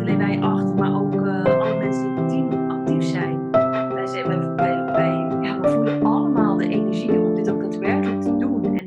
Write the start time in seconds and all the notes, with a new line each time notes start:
Already playing: A#2 G3 G4 A#4
0.08 D3 G3 G4
0.43 G3 G4
0.77 D3 G3 G4
1.12 G3 G4
1.46 C3 C5
1.82 C4 G4
2.17 E3 C4 G4
2.51 C4 G4
2.86 E3 C4 G4
3.21 C4 G4
3.54 C3 E5
3.90 C4 G4
4.25 E3 C4 G4
4.58 C4 G4 F5
4.88 F5
4.94 E3 C4 G4 E5
5.30 C4 G4
5.64 D3 D5
6.01 A3 D4
6.36 F3 A3 D4
6.73 A3 D4
7.08 F3 A3 D4 A4
7.47 A3 D4
7.85 G2 G4
8.25 A#3 D4
8.63 G3 A#3 D4